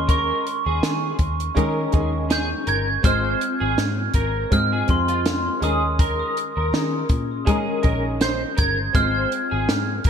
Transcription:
0.00 0.31 D#2 medium
0.00 1.55 D#3 soft
0.00 1.56 G#3 soft
0.00 1.07 C#4 medium
0.00 1.56 C#4 medium
0.00 1.08 G#4 medium
0.00 1.57 G#4 medium
0.00 1.08 A#4 medium
0.00 1.56 A#4 medium
0.00 1.08 D#5 medium
0.00 1.58 D#5 medium
0.08 0.44 A#4 loud
0.08 2.38 C#6 loud
0.08 kick medium
0.08 closed hi-hat medium
0.47 closed hi-hat medium
0.66 0.80 D#2 medium
0.66 1.16 G#4 medium
0.82 1.12 D#3 medium
0.82 snare loud
0.82 closed hi-hat medium
1.19 1.49 D#2 medium
1.19 kick medium
1.19 closed hi-hat medium
1.40 closed hi-hat medium
1.55 3.07 D#3 medium
1.55 1.86 D#3 loud
1.55 3.02 G#3 medium
1.55 1.90 C#4 medium
1.55 3.03 C#4 loud
1.55 1.90 G#4 medium
1.55 3.04 G#4 loud
1.55 1.90 A#4 medium
1.55 1.93 A#4 medium
1.55 3.05 A#4 loud
1.55 1.91 D#5 loud
1.55 3.05 D#5 medium
1.55 kick medium
1.55 closed hi-hat medium
1.92 2.53 D#2 medium
1.92 2.95 C#4 medium
1.92 2.95 G#4 medium
1.92 2.12 G#4 medium
1.92 2.95 A#4 medium
1.92 2.96 D#5 medium
1.92 kick medium
1.92 closed hi-hat soft
2.30 2.49 G#4 medium
2.30 2.69 G6 medium
2.30 snare loud
2.30 closed hi-hat medium
2.67 2.97 G1 medium
2.67 2.86 A#4 medium
2.67 2.85 G#6 medium
2.67 closed hi-hat medium
3.02 3.34 G#1 loud
3.02 4.51 G#3 medium
3.02 4.40 C4 medium
3.02 4.51 C4 medium
3.02 4.40 F4 medium
3.02 4.51 F4 medium
3.02 4.40 G#4 medium
3.02 3.39 C5 medium
3.02 4.52 C5 medium
3.02 4.41 D#5 medium
3.02 4.53 D#5 medium
3.02 4.52 F6 loud
3.02 kick loud
3.02 closed hi-hat medium
3.41 closed hi-hat medium
3.60 3.75 G#1 medium
3.60 3.77 G#4 medium
3.78 4.08 G#2 medium
3.78 snare loud
3.78 closed hi-hat medium
4.14 4.44 G#1 medium
4.14 4.50 A#4 medium
4.14 kick medium
4.14 closed hi-hat medium
4.50 4.81 G#2 loud
4.50 5.63 G#3 medium
4.50 4.85 C4 medium
4.50 5.63 C4 medium
4.50 4.86 F4 medium
4.50 5.62 F4 medium
4.50 4.86 G#4 medium
4.50 5.62 C5 medium
4.50 4.86 D#5 medium
4.50 5.62 D#5 medium
4.50 4.90 F6 medium
4.50 kick medium
4.50 closed hi-hat medium
4.73 4.88 G#4 medium
4.87 5.48 F2 medium
4.87 5.62 C4 medium
4.87 5.62 F4 medium
4.87 5.60 G#4 medium
4.87 5.61 D#5 medium
4.87 5.66 C6 medium
4.87 kick medium
4.87 closed hi-hat medium
5.08 5.25 F4 medium
5.08 closed hi-hat soft
5.26 snare loud
5.26 closed hi-hat medium
5.61 6.21 D#2 medium
5.61 6.75 D#3 medium
5.61 6.77 G#3 medium
5.61 6.98 C#4 medium
5.61 6.71 C#4 medium
5.61 6.98 G#4 medium
5.61 6.73 G#4 medium
5.61 5.82 G#4 medium
5.61 6.99 A#4 medium
5.61 6.73 A#4 medium
5.61 6.74 D#5 medium
5.61 6.99 D#5 medium
5.61 6.33 D#6 medium
5.61 closed hi-hat medium
5.99 6.35 A#4 loud
5.99 kick loud
5.99 closed hi-hat medium
6.37 closed hi-hat medium
6.57 6.70 D#2 medium
6.57 7.07 A#4 medium
6.72 7.03 D#3 medium
6.72 7.46 C#4 medium
6.72 7.48 G#4 medium
6.72 7.47 A#4 medium
6.72 7.49 D#5 medium
6.72 snare loud
6.72 closed hi-hat medium
7.09 7.69 A#2 medium
7.09 kick medium
7.09 closed hi-hat medium
7.45 8.98 D#3 medium
7.45 8.93 G#3 loud
7.45 7.80 C#4 medium
7.45 8.94 C#4 medium
7.45 7.82 G#4 medium
7.45 7.81 G#4 medium
7.45 8.95 G#4 medium
7.45 7.81 A#4 medium
7.45 8.96 A#4 medium
7.45 7.82 D#5 loud
7.45 kick medium
7.45 closed hi-hat medium
7.49 8.97 D#5 loud
7.82 8.43 A#1 medium
7.82 8.86 C#4 medium
7.82 8.86 G#4 medium
7.82 8.03 A#4 medium
7.82 8.86 A#4 medium
7.82 8.87 D#5 medium
7.82 kick medium
7.82 closed hi-hat medium
8.21 8.40 C5 medium
8.21 8.60 G6 medium
8.21 snare loud
8.21 closed hi-hat medium
8.57 8.88 G1 medium
8.57 8.77 A#4 medium
8.57 8.96 G#6 loud
8.57 kick loud
8.57 closed hi-hat medium
8.93 9.24 G#1 loud
8.93 10.10 G#3 medium
8.93 10.10 C4 medium
8.93 10.10 F4 medium
8.93 10.10 G#4 medium
8.93 9.30 C5 medium
8.93 10.10 C5 medium
8.93 10.10 D#5 medium
8.93 10.10 F6 loud
8.93 kick loud
8.93 closed hi-hat medium
8.97 10.10 D#5 medium
9.32 closed hi-hat medium
9.51 9.66 G#1 medium
9.51 9.67 G#4 medium
9.69 9.99 G#2 medium
9.69 snare loud
9.69 closed hi-hat medium
10.04 10.10 G#1 medium
10.04 kick medium
10.04 closed hi-hat medium

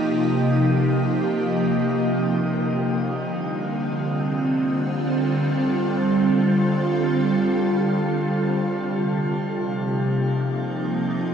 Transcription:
0.00 2.47 C3 medium
0.00 2.48 F3 medium
0.00 2.48 A#3 medium
0.00 2.47 D#4 medium
0.00 4.65 G4 medium
2.47 8.79 D3 medium
2.76 8.78 G3 medium
3.10 9.85 C4 medium
3.77 11.07 F4 medium
4.20 11.31 A4 medium
8.77 11.33 C3 medium
9.11 11.33 F3 medium
9.34 11.33 D#4 medium
9.42 11.33 A#3 medium
10.47 11.33 G4 medium

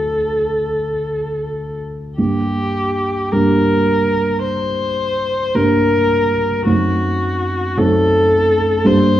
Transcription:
0.00 2.14 D2 soft
0.00 2.14 F#3 soft
0.00 2.14 A3 soft
0.00 2.14 D4 soft
0.00 1.79 A4 soft
2.18 3.29 G2 soft
2.18 3.29 G3 soft
2.18 3.29 A#3 soft
2.18 3.29 D4 soft
2.18 3.34 G4 medium
3.33 5.50 G2 soft
3.33 5.49 G3 soft
3.33 5.49 A#3 soft
3.33 5.49 D4 soft
3.33 4.43 A#4 medium
4.43 5.57 C5 medium
5.55 6.63 G2 soft
5.55 6.63 G3 soft
5.55 6.63 A#3 soft
5.55 6.63 D4 soft
5.55 6.66 A#4 medium
6.66 7.73 F#2 soft
6.66 7.73 A3 soft
6.66 7.74 C4 soft
6.66 7.74 D#4 soft
6.66 7.79 F#4 medium
7.77 8.82 F#2 soft
7.77 8.81 A3 soft
7.77 8.82 C4 soft
7.77 8.81 D#4 soft
7.77 8.88 A4 medium
8.85 9.20 G2 soft
8.85 9.20 G3 soft
8.85 9.20 A#3 soft
8.85 9.20 D4 soft
8.85 9.20 C5 medium

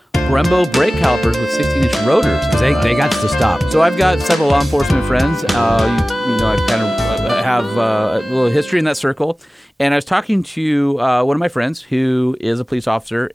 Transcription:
0.14 0.49 D2 loud
0.14 0.54 A3 medium
0.14 0.33 D4 medium
0.14 0.54 D4 medium
0.14 0.33 F4 medium
0.14 0.54 F4 medium
0.14 0.33 C5 loud
0.14 0.54 C5 loud
0.14 kick loud
0.14 closed hi-hat medium
0.44 0.63 D4 medium
0.44 0.63 F4 medium
0.44 0.63 C5 medium
0.44 kick medium
0.44 closed hi-hat medium
0.64 closed hi-hat soft
0.74 0.82 D2 soft
0.74 1.24 A3 medium
0.74 1.24 D4 medium
0.74 1.25 F4 medium
0.74 1.30 A4 medium
0.74 1.25 C5 medium
0.74 snare loud
0.74 clap medium
0.74 closed hi-hat medium
0.94 1.01 D2 medium
1.03 1.22 D4 medium
1.03 1.22 F4 medium
1.03 1.23 C5 medium
1.03 kick medium
1.03 snare medium
1.03 closed hi-hat medium
1.23 1.31 C2 medium
1.23 kick medium
1.23 closed hi-hat medium
1.34 1.95 C5 loud
1.34 closed hi-hat medium
1.52 1.80 A3 medium
1.52 1.80 D4 medium
1.52 1.80 F4 medium
1.52 1.80 D5 medium
1.63 1.84 D2 medium
1.63 closed hi-hat medium
1.83 kick medium
1.83 closed hi-hat medium
1.93 2.32 A3 medium
1.93 2.32 D4 medium
1.93 2.32 F4 medium
1.93 2.33 C5 medium
1.93 2.55 E5 loud
1.93 snare loud
1.93 clap medium
1.93 closed hi-hat medium
2.22 2.36 D2 loud
2.22 2.41 D4 medium
2.22 2.41 F4 medium
2.22 2.41 C5 medium
2.22 closed hi-hat medium
2.42 2.49 C#2 medium
2.42 closed hi-hat medium
2.52 2.87 D2 loud
2.52 2.74 A3 medium
2.52 2.71 D4 medium
2.52 2.74 D4 medium
2.52 2.71 F4 medium
2.52 2.75 F4 medium
2.52 2.71 C5 loud
2.52 2.75 C5 medium
2.52 3.12 D5 loud
2.52 kick loud
2.52 closed hi-hat medium
2.81 3.38 A3 medium
2.81 3.38 D4 medium
2.81 3.39 F4 medium
2.81 3.39 C5 medium
2.81 kick medium
2.81 closed hi-hat medium
3.01 3.11 D4 medium
3.01 3.11 F4 medium
3.01 3.11 C5 medium
3.01 closed hi-hat soft
3.12 3.20 D2 soft
3.12 3.35 D5 medium
3.12 snare loud
3.12 clap medium
3.12 closed hi-hat medium
3.31 3.39 D2 medium
3.31 3.41 D4 medium
3.31 3.41 F4 medium
3.31 3.41 C5 medium
3.31 3.55 C5 medium
3.41 kick medium
3.41 closed hi-hat medium
3.53 3.74 B4 medium
3.61 3.68 C2 medium
3.61 kick medium
3.61 closed hi-hat soft
3.70 4.49 A3 medium
3.70 4.49 D4 medium
3.70 4.50 F4 medium
3.70 4.50 C5 medium
3.70 4.02 C5 loud
3.70 closed hi-hat medium
4.01 4.22 D2 medium
4.01 4.58 A4 medium
4.01 closed hi-hat medium
4.20 4.30 D4 medium
4.20 4.30 F4 medium
4.20 4.30 C5 medium
4.20 closed hi-hat medium
4.30 snare medium
4.30 clap medium
4.30 closed hi-hat medium
4.50 4.60 D4 medium
4.50 4.60 F4 medium
4.50 4.60 C5 medium
4.50 kick loud
4.60 4.74 D2 medium
4.60 open hi-hat medium
4.79 4.87 F#1 medium
4.79 4.89 D4 medium
4.79 4.88 F4 medium
4.79 4.90 C5 medium
4.79 closed hi-hat medium
4.89 5.25 G1 loud
4.89 5.29 G3 medium
4.89 5.29 D4 medium
4.89 5.08 F4 medium
4.89 5.29 F4 medium
4.89 5.09 G4 medium
4.89 5.09 B4 loud
4.89 5.30 B4 medium
4.89 kick loud
4.89 closed hi-hat medium
5.19 5.38 F4 medium
5.19 5.38 G4 medium
5.19 5.38 B4 medium
5.19 kick medium
5.19 closed hi-hat medium
5.39 closed hi-hat medium
5.46 6.00 G3 medium
5.46 6.00 D4 medium
5.46 6.00 F4 medium
5.46 5.52 F#4 medium
5.46 snare loud
5.46 closed hi-hat medium
5.50 5.58 G1 soft
5.50 6.09 G4 medium
5.50 6.00 B4 medium
5.50 clap medium
5.70 5.76 G1 medium
5.79 5.97 F4 medium
5.79 5.98 G4 medium
5.79 5.98 B4 medium
5.79 kick medium
5.79 snare medium
5.79 closed hi-hat medium
5.98 6.06 F1 medium
5.98 kick medium
5.98 closed hi-hat medium
6.08 6.72 B4 loud
6.08 closed hi-hat medium
6.28 6.55 G3 medium
6.28 6.55 D4 medium
6.28 6.55 F4 medium
6.28 6.56 G4 medium
6.39 6.60 G1 medium
6.39 closed hi-hat medium
6.58 kick medium
6.58 closed hi-hat soft
6.68 6.97 G3 medium
6.68 6.98 D4 medium
6.68 6.98 F4 medium
6.68 6.98 B4 medium
6.68 7.29 E5 loud
6.68 snare loud
6.68 clap medium
6.68 closed hi-hat medium
6.98 7.12 A1 loud
6.98 7.49 G3 medium
6.98 7.16 C4 medium
6.98 7.49 C4 medium
6.98 7.50 E4 medium
6.98 7.16 G4 medium
6.98 7.17 A4 medium
6.98 7.50 A4 medium
6.98 open hi-hat medium
7.17 7.25 G#1 medium
7.17 closed hi-hat soft
7.29 7.42 D5 loud
7.57 8.14 G3 medium
7.57 8.14 C4 medium
7.57 8.14 E4 medium
7.57 8.15 G4 medium
7.57 8.20 B4 loud
8.19 9.37 C5 loud
8.46 9.25 G3 medium
8.46 9.25 C4 medium
8.46 9.25 E4 medium
8.46 9.25 C5 medium

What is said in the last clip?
Brembo brake calipers with 16 inch rotors. Because the they, front. they got to stop. So I've got several law enforcement friends. Mm-hmm. Uh, you you know I've kind of uh, have uh, a little history in that circle, and I was talking to uh, one of my friends who is a police officer,